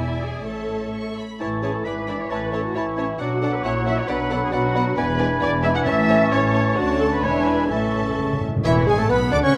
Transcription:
Already playing: double bass section E1, cello section E2, viola section E4, violin section D5 E5 G#5
0.21 viola section G#4
0.43 double bass section A1, cello section A2, viola section A4, violin section C#5 E5 A5
0.92 violin section C#6
1.17 violin section B5
1.39 double bass section A1, cello section A2, bassoon E3, viola section E4, violin section E4 C#5 A5, clarinet E4, oboe A5, flute section C#6
1.62 french horn section E3 C#4, violin section E4 C#5 A5, viola section G#4
1.75 viola section A4
1.85 double bass section G#1, cello section G#2, bassoon E3, clarinet E4, violin section E4 D5 B5, viola section B4, oboe B5, flute section D6
2.07 french horn section E3 D4, violin section E4 D5 B5, viola section D5
2.20 viola section C#5
2.29 double bass section A1, cello section A2, bassoon E3, violin section E4 C#5 A5, clarinet E4, viola section B4, oboe A5, flute section C#6
2.53 french horn section E3 C#4, violin section E4 C#5 A5, viola section A4
2.65 viola section F#4
2.74 double bass section A1, cello section A2, bassoon E3, viola section E4, violin section E4 C#5 A5, clarinet E4, oboe A5, flute section C#6
2.97 french horn section E3 C#4, violin section E4 C#5 A5, oboe G#5
3.19 double bass section B1, cello section B2, bassoon F#3, violin section D4 D5 F#5, clarinet D4, viola section F#4, oboe F#5, flute section D6
3.42 french horn section F#3 D4, violin section D4 D5 F#5, viola section A4
3.54 viola section B4
3.63 double bass section A#1, cello section A#2, bassoon F#3, violin section C#4 E5 F#5, clarinet E4, viola section C#5, oboe F#5, flute section C#6
3.87 french horn section F#3 E4, violin section C#4 E5 F#5, viola section E5
3.98 viola section C#5
4.08 double bass section B1, cello section B2, bassoon F#3, violin section B3 D5 F#5, clarinet D4, viola section B4, oboe F#5, flute section B5
4.30 french horn section F#3 D4, violin section B3 D5 F#5, viola section A4
4.43 viola section G#4
4.52 double bass section B1, cello section B2, bassoon F#3, violin section B3 D5 F#5, clarinet D4, viola section F#4, oboe F#5, flute section B5
4.74 french horn section F#3 D4, violin section B3 D5 F#5
4.96 double bass section E1, cello section E2, bassoon E3, violin section B3 D5 G#5, clarinet D4, viola section B4, oboe G#5, flute section B5
5.19 french horn section G#3 D4, violin section B3 D5 G#5
5.41 double bass section E1, cello section E2, violin section B3 D5 G#5, viola section D5
5.63 french horn section G#3 D4, violin section B3 D5 G#5, viola section E5
5.75 viola section F#5
5.85 double bass section A1, timpani A2, cello section A2, clarinet C#4, violin section C#4 C#5 A5, viola section E5, oboe A5, flute section C#6
6.08 french horn section A3 C#4, violin section C#4 C#5 A5
6.31 double bass section A1, cello section A2, violin section C#4 C#5 A5, viola section C#5
6.54 french horn section A3 C#4, violin section C#4 C#5 A5
6.77 cello section D2, double bass section D2, bassoon D3, french horn section A3 C#4, clarinet D4, violin section D4 C#5 A5, viola section F#4
7.00 viola section A4
7.13 viola section B4
7.23 double bass section E1, cello section E2, bassoon E3, french horn section G#3 D4, violin section D4 E5 G#5, viola section C#5, oboe G#5, flute section B5
7.47 viola section B4
7.70 double bass section A1, timpani A2, cello section A2, french horn section A3 C#4, violin section C#4 E5 A5, clarinet C#4, viola section A4, oboe A5, flute section C#6
7.79 timpani A2
7.87 timpani A2
8.02 timpani A2
8.09 timpani A2
8.17 timpani A2, cello section C#3
8.25 timpani A2
8.33 timpani A2
8.41 timpani A2, cello section A2
8.48 timpani A2
8.56 timpani A2
8.64 double bass section E1, cello section E2, bassoon E3, viola section E3, french horn section E3, flute section E4, clarinet E4, violin section E4 E5, oboe C#5
8.87 double bass section G#1, cello section G#2, bassoon G#3, french horn section G#3, viola section G#3, clarinet G#4, flute section G#4, violin section G#4 G#5
8.98 cello section A2, bassoon A3, french horn section A3, viola section A3, violin section A4 A5, clarinet A4, flute section A4
9.09 double bass section B1, cello section B2, french horn section B3, viola section B3, bassoon B3, violin section B4 B5, flute section B4, clarinet B4, oboe F#5
9.32 double bass section D2, cello section D3, bassoon D4, french horn section D4, viola section D4, violin section D5 D6, flute section D5, clarinet D5
9.43 cello section C#3, bassoon C#4, french horn section C#4, viola section C#4, flute section C#5, violin section C#5 C#6, clarinet C#5
9.54 violin section B4

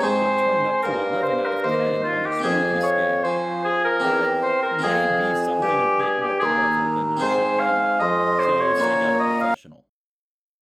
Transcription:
0.00 harpsichord G#3 C4 D#4 G#4, oboe C5
0.04 bassoon G#2, harpsichord G#2, flute G#5
0.83 bassoon G2, harpsichord G2, oboe A#4, flute F5
1.23 oboe C5
1.45 oboe A#4
1.64 harpsichord D#2, bassoon D#2, oboe C5, flute D#5
2.04 oboe F4
2.25 oboe G4
2.40 harpsichord C4 F4 G#4, oboe G#4
2.45 harpsichord F2, bassoon F2, flute F5
2.83 oboe C#5
3.23 bassoon F3, harpsichord F3, oboe C5, flute G#5
3.65 oboe G#4
3.85 oboe A#4
4.00 harpsichord C4 G4
4.04 bassoon E2, harpsichord E2, flute G5
4.43 oboe C5
4.63 oboe A#4
4.79 harpsichord C4 F4 G#4
4.83 harpsichord F2, bassoon F2, oboe G#4, flute F5 G5
5.23 flute G#5
5.62 harpsichord G2, bassoon G2, oboe G4
6.01 oboe G#4
6.21 oboe G4
6.40 harpsichord D#2, bassoon D#2, oboe G#4, flute C6
6.45 flute A#5
7.17 harpsichord C4 F4 G#4, flute A#5
7.21 harpsichord G#2, bassoon G#2, oboe C5, flute G#5
7.60 oboe F5
8.00 harpsichord F2, bassoon F2, oboe D#5, flute C6
8.40 oboe C5
8.60 oboe C#5
8.76 harpsichord A#3 C#4 F#4
8.81 harpsichord A#2, bassoon A#2, flute A#5
9.20 oboe D#5
9.41 oboe F5

